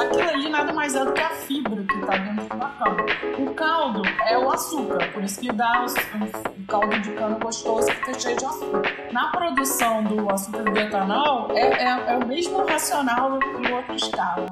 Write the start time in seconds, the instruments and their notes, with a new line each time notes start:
0.10 analog synth bass A2, reed electric piano B3 C#4 E4 G#4, shaker
0.21 analog synth bass A1, kick, clap, closed hi-hat, ride, shaker
0.34 closed hi-hat, high woodblock, shaker
0.45 analog synth bass A2, open hi-hat
0.58 analog synth bass A2, reed electric piano C#4 D4 F#4 G#4, shaker
0.69 analog synth bass E2, kick, closed hi-hat, ride, shaker
0.83 closed hi-hat, shaker
0.93 analog synth bass E1, reed electric piano C#4 D4 F#4 G#4, open hi-hat
1.06 analog synth bass E1, reed electric piano C#4 D4 F#4 G#4, shaker
1.17 analog synth bass E2, kick, clap, closed hi-hat, ride, shaker
1.30 reed electric piano C#4 D4 F#4 G#4, closed hi-hat, shaker
1.41 analog synth bass E1, open hi-hat
1.54 analog synth bass E1, shaker
1.65 analog synth bass E2, kick, closed hi-hat, ride, shaker
1.79 closed hi-hat, shaker
1.89 analog synth bass E1, reed electric piano C#4 D4 F#4 G#4, open hi-hat, high woodblock
2.02 analog synth bass E1, reed electric piano C#4 D4 F#4 B4, shaker
2.13 analog synth bass E2, kick, clap, closed hi-hat, ride, shaker
2.27 closed hi-hat, shaker
2.37 analog synth bass A2, open hi-hat
2.50 analog synth bass A2, shaker
2.61 analog synth bass A1, closed hi-hat, ride, shaker
2.75 closed hi-hat, shaker
2.85 analog synth bass A2, reed electric piano B3 C#4 E4 G#4, open hi-hat, high woodblock
2.98 analog synth bass A2, reed electric piano B3 C#4 E4 G#4, closed hi-hat, high woodblock, shaker
3.09 analog synth bass A1, clap, closed hi-hat, ride, shaker
3.21 reed electric piano B3 C#4 E4 G#4, closed hi-hat, shaker
3.33 analog synth bass A2, open hi-hat
3.47 analog synth bass A2, shaker
3.57 analog synth bass A1, closed hi-hat, ride, shaker
3.71 closed hi-hat, shaker
3.82 analog synth bass A2, open hi-hat
3.94 analog synth bass A2, closed hi-hat, shaker
4.05 analog synth bass A1, clap, closed hi-hat, ride, shaker
4.19 closed hi-hat, high woodblock, shaker
4.29 analog synth bass A2, reed electric piano C#4 D4 F#4 B4, open hi-hat
4.42 analog synth bass A2, shaker
4.53 analog synth bass E2, kick, closed hi-hat, ride, shaker
4.67 closed hi-hat, shaker
4.77 analog synth bass E1, reed electric piano C#4 D4 F#4 G#4, open hi-hat
4.90 analog synth bass E1, reed electric piano C#4 D4 F#4 G#4, shaker
5.01 analog synth bass E2, kick, clap, closed hi-hat, ride, shaker
5.14 reed electric piano C#4 D4 F#4 G#4, closed hi-hat, shaker
5.25 analog synth bass E1, open hi-hat
5.38 analog synth bass E1, shaker
5.49 analog synth bass E2, kick, closed hi-hat, ride, shaker
5.63 closed hi-hat, shaker
5.73 analog synth bass E1, reed electric piano C#4 D4 F#4 G#4, open hi-hat, high woodblock
5.86 analog synth bass E1, reed electric piano C#4 D4 F#4 B4, shaker
5.97 analog synth bass E2, kick, clap, closed hi-hat, ride, shaker
6.10 closed hi-hat, shaker
6.21 analog synth bass A2, open hi-hat
6.34 analog synth bass A2, shaker
6.45 analog synth bass A1, kick, closed hi-hat, ride, shaker
6.58 closed hi-hat, shaker
6.69 analog synth bass A2, reed electric piano B3 C#4 E4 G#4, open hi-hat
6.82 analog synth bass A2, reed electric piano B3 C#4 E4 G#4, high woodblock, shaker
6.93 analog synth bass A1, kick, clap, closed hi-hat, ride, shaker
7.06 reed electric piano B3 C#4 E4 G#4, closed hi-hat, shaker
7.17 analog synth bass A2, open hi-hat
7.30 analog synth bass A2, shaker
7.41 analog synth bass A1, kick, closed hi-hat, ride, shaker
7.55 closed hi-hat, shaker
7.65 analog synth bass A2, reed electric piano B3 C#4 E4 G#4, open hi-hat
7.78 analog synth bass A2, reed electric piano B3 C#4 E4 G#4, shaker
7.89 analog synth bass A1, kick, clap, closed hi-hat, ride, shaker
8.03 closed hi-hat, high woodblock, shaker
8.13 analog synth bass A2, open hi-hat
8.26 analog synth bass A2, reed electric piano C#4 D4 F#4 G#4, shaker
8.37 analog synth bass E2, kick, closed hi-hat, ride, shaker
8.51 closed hi-hat, shaker
8.61 analog synth bass E1, reed electric piano C#4 D4 F#4 G#4, open hi-hat
8.73 analog synth bass E1, reed electric piano C#4 D4 F#4 G#4, shaker
8.85 analog synth bass E2, kick, clap, closed hi-hat, ride, shaker
8.98 reed electric piano C#4 D4 F#4 G#4, closed hi-hat, shaker
9.09 analog synth bass E1, open hi-hat
9.22 analog synth bass E1, shaker
9.33 analog synth bass E2, kick, closed hi-hat, ride, shaker
9.46 closed hi-hat, shaker
9.57 analog synth bass E1, reed electric piano C#4 D4 F#4 G#4, open hi-hat, high woodblock
9.70 analog synth bass E1, reed electric piano C#4 D4 F#4 B4, shaker
9.81 analog synth bass E2, kick, clap, closed hi-hat, ride, shaker
9.95 closed hi-hat, shaker
10.05 analog synth bass A2, open hi-hat
10.18 analog synth bass A2, shaker
10.29 analog synth bass A1, kick, closed hi-hat, ride, shaker
10.43 closed hi-hat, shaker
10.53 analog synth bass A2, reed electric piano B3 C#4 E4 G#4, open hi-hat
10.66 analog synth bass A2, reed electric piano B3 C#4 E4 G#4, high woodblock, shaker
10.77 analog synth bass A1, kick, clap, closed hi-hat, ride, shaker
10.89 reed electric piano B3 C#4 E4 G#4, closed hi-hat, shaker
11.01 analog synth bass A2, open hi-hat
11.14 analog synth bass A2, closed hi-hat, shaker
11.25 analog synth bass A1, kick, closed hi-hat, ride, shaker
11.38 closed hi-hat, shaker
11.49 analog synth bass A2, reed electric piano B3 C#4 E4 G#4, open hi-hat
11.62 analog synth bass A2, reed electric piano B3 C#4 E4 G#4, shaker
11.73 analog synth bass A1, kick, clap, closed hi-hat, ride, shaker
11.86 closed hi-hat, high woodblock, shaker
11.97 analog synth bass A2, open hi-hat
12.10 analog synth bass A2, reed electric piano C#4 D4 F#4 G#4, shaker
12.21 analog synth bass E2, kick, closed hi-hat, ride, shaker
12.34 closed hi-hat, shaker
12.45 analog synth bass E1, reed electric piano C#4 D4 F#4 G#4, open hi-hat
12.58 analog synth bass E1, reed electric piano C#4 D4 F#4 G#4, shaker
12.69 analog synth bass E2, kick, clap, closed hi-hat, ride, shaker
12.82 reed electric piano C#4 D4 F#4 G#4, closed hi-hat, shaker
12.93 analog synth bass E1, open hi-hat
13.06 analog synth bass E1, shaker
13.17 analog synth bass E2, kick, closed hi-hat, ride, shaker
13.30 closed hi-hat, shaker
13.41 analog synth bass E1, reed electric piano C#4 D4 F#4 G#4, open hi-hat, high woodblock
13.54 analog synth bass E1, reed electric piano C#4 D4 F#4 B4, shaker
13.65 analog synth bass E2, kick, clap, closed hi-hat, ride, shaker
13.78 closed hi-hat, shaker
13.89 analog synth bass A2, open hi-hat
14.02 analog synth bass A2, shaker
14.13 analog synth bass A1, kick, closed hi-hat, ride, shaker
14.26 closed hi-hat, shaker
14.37 analog synth bass A2, reed electric piano B3 C#4 E4 G#4, open hi-hat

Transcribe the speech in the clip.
Aquilo ali nada mais é do que a fibra que está dentro da cana. O caldo é o açúcar, por isso que dá o caldo de cana gostoso que está cheio de açúcar. Na produção do açúcar do etanol, é, é, é o mesmo racional em outra escala,